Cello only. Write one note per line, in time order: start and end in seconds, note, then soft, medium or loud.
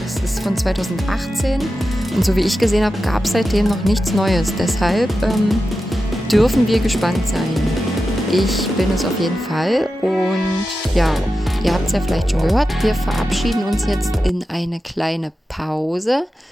0.17 0.91 A3 medium
0.99 1.52 C#4 loud
1.60 2.14 B3 medium
2.22 2.54 B3 medium
2.63 2.95 G#3 medium
3.04 3.36 F#3 medium
3.45 4.19 F#3 medium
4.28 4.81 A3 loud
4.89 5.43 G#3 loud
5.51 5.83 G#3 medium
5.92 6.24 A3 medium
6.33 6.65 A3 medium
6.74 7.48 A3 loud
7.56 8.10 A3 loud
8.18 8.71 G#3 loud
8.80 9.12 G#3 medium
9.21 9.53 B3 medium
9.62 9.94 C#4 medium
10.03 10.77 E4 loud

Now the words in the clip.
Das ist von 2018 und so wie ich gesehen habe, gab es seitdem noch nichts Neues. Deshalb ähm, dürfen wir gespannt sein. Ich bin es auf jeden Fall. Und ja, ihr habt es ja vielleicht schon gehört. Wir verabschieden uns jetzt in eine kleine Pause.